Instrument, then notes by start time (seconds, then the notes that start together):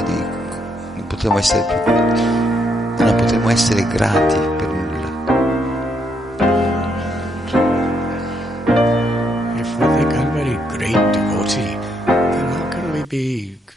grand piano
Already playing: F1 F2 C4 D#4 F4 A4 C5
1.31 D#5 A5
1.50 C5 F5
1.69 A4 D#5
1.86 A#1 A#2 A#3 D#4 F4 A#4 D5
1.96 D#5
2.99 A#1 A#2 A#3 D4 F4 A#4 D5
4.13 D#2 D#3 A#3 D#4 F4 A#4 D#5
4.21 G4
5.27 C2 C3 C#4 D#4 G4 A#4 C5
5.35 E4
6.40 F1 F2 G#3 C4 F4 G4 C5
6.48 G#4
7.53 F1 F2 C4 D#4 F4 A4 C5
8.67 A#1 A#2 A#3 D4 F4 A#4 C5
8.76 D5
9.81 D#2 D#3 C#4 D#4 G4 A#4 C#5
10.93 G#1 G#2 C4 D#4 G#4 C5 D#5
12.07 F1 F2 F4 G4 A4 C5 D#5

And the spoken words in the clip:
di non potremo essere più non potremo essere grati per nulla. If we think I'm very great devotee, then how can we be